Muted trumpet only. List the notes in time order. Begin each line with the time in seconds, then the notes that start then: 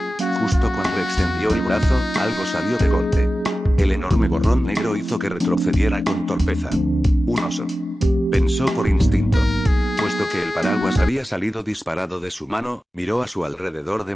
Already playing: G#4
0.20 F#4
0.53 F#4
1.50 D#4
9.34 A#4
9.67 G#4
10.64 F#4
10.97 G#4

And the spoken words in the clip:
Justo cuando extendió el brazo, algo salió de golpe. El enorme borrón negro hizo que retrocediera con torpeza. Un oso. Pensó por instinto. Puesto que el paraguas había salido disparado de su mano, miró a su alrededor de